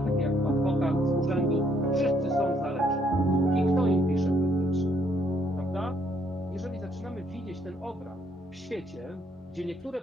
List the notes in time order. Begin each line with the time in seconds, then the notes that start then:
Already playing: C#2
0.06 G#2
0.49 C#3
0.92 F3
1.37 G#3
1.83 C#5
2.31 F5
2.79 G#5
3.12 F#2
3.18 C#3
3.25 F#3
3.32 C#4
3.39 A4
3.46 F#5